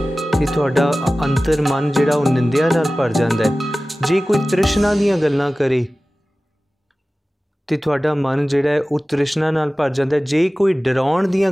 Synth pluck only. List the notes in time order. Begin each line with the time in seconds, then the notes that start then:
0.33 E3 B3 D4 G4
0.77 E3 B3 D4 G4
1.07 E3 A3 C4 G4
1.96 E3 A3 C4 G4
2.25 E3 B3 D4 G4
2.71 E3 B3 D4 G4
3.15 E3 B3 D4 G4
3.44 D3 A3 C4 G4
4.33 D3 A3 C4 G4
4.63 E3 B3 D4 G4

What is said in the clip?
ਤੇ ਤੁਹਾਡਾ ਅੰਤਰ ਮਨ ਜਿਹੜਾ ਉਹ ਨਿੰਦਿਆ ਨਾਲ ਭਰ ਜਾਂਦਾ ਹੈ। ਜੇ ਕੋਈ ਤ੍ਰਿਸ਼ਨਾ ਦੀਆਂ ਗੱਲਾਂ ਕਰੇ ਤੇ ਤੁਹਾਡਾ ਮਨ ਜਿਹੜਾ ਹੈ ਉਹ ਤ੍ਰਿਸ਼ਨਾ ਨਾਲ ਭਰ ਜਾਂਦਾ ਹੈ। ਜੇ ਕੋਈ ਡਰਾਉਣ ਦੀਆਂ